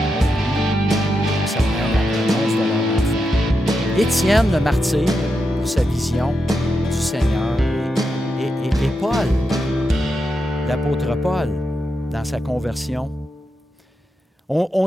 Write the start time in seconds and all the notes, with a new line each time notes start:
Already playing: G3 A3 D4 G4 F#5
0.20 G1 G3 A3 D4 G4 A5, kick, closed hi-hat
0.38 A3 D4 G4
0.55 G3 A3 D4 G4 G5
0.73 muted overdriven electric guitar stroke
0.90 G3 A3 D4 G4, snare, closed hi-hat
1.08 muted overdriven electric guitar stroke
1.23 G3 A3 D4 G4, snare
1.59 A1 A2 E3 A3 C#4 E4, kick, closed hi-hat
1.94 A2, kick
2.10 A3 C#4 E4, snare
2.28 A2 E3 A3 C#4 E4, snare, closed hi-hat
2.44 A3 C#4 E4
2.62 E3 A3 C#4 E4
2.98 A1 E3 A3 C#4 E4, kick, closed hi-hat
3.14 A3 C#4 E4
3.31 A1 E3 C#4 E4, kick
3.35 A3
3.49 B1, muted overdriven electric guitar stroke, kick
3.67 A2 E3 A3 C#4 E4, snare, closed hi-hat
3.84 muted overdriven electric guitar stroke
4.01 E1 E2 B2 E3 G3 B3 D4 E4
4.37 E2 B2 E3 G3 D4 E4, kick, closed hi-hat
4.72 B1, kick
5.06 E2 B2 E3 G3 D4 E4, snare, closed hi-hat
5.77 E1 E3 G3 D4 E4, kick, closed hi-hat
6.12 E3 G3 D4 E4
6.48 E2 B2 E3 G3 D4 E4, snare, closed hi-hat
6.84 E3 G3 D4 E4
7.20 C2 C3 E3 G3 C4 E4, kick, closed hi-hat
7.59 C3, kick
7.95 C3 E3 G3 C4 E4, snare, closed hi-hat
8.71 C2 E3 G3 C4 E4, kick, snare
9.10 B1 G3 C4 E4, snare
9.30 kick
9.49 C2 C3 E3 G3 C4 E4, snare
9.89 D2 D3 A3 D4, kick, crash
9.95 F#4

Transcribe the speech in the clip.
ont eu concernant l'annonce de leur enfant. Étienne le martyr pour sa vision du Seigneur et, Paul, l'apôtre Paul, dans sa conversion. On,